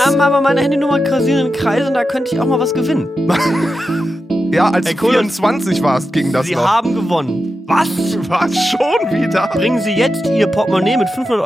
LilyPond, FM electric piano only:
\new Staff \with { instrumentName = "FM electric piano" } { \time 4/4 \key a \major \tempo 4 = 106 <e a cis' e'>8 r16 <e a cis' e'>16 r8 <e a cis' e'>8 <e a cis' e'>8 r16 <e a cis' e'>16 r4 | <e a cis' e'>8 r16 <e a cis' e'>16 r8 <e a cis' e'>8 <e a cis' e'>8 r16 <e a cis' e'>16 r8 <fis a cis' e'>8 | <fis a cis' e'>8 r16 <fis a cis' e'>16 r8 <fis a cis' e'>8 <fis a cis' e'>8 r16 <fis a cis' e'>16 r4 | <fis a cis' e'>8 r16 <fis a cis' e'>16 r8 <fis a cis' e'>8 <fis a cis' e'>8 r16 <fis a cis' e'>16 r4 |
<e a cis' e'>8 r16 <e a cis' e'>16 r8 <e a cis' e'>8 <e a cis' e'>8 r16 <e a cis' e'>16 r4 | }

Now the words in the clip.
Ähm, aber meine Handynummer kursieren in Kreisen, da könnte ich auch mal was gewinnen. ja als Ey, du cool, 24 warst ging das Sie noch. haben gewonnen. Was? Was schon wieder? Bringen Sie jetzt Ihr Portemonnaie mit 500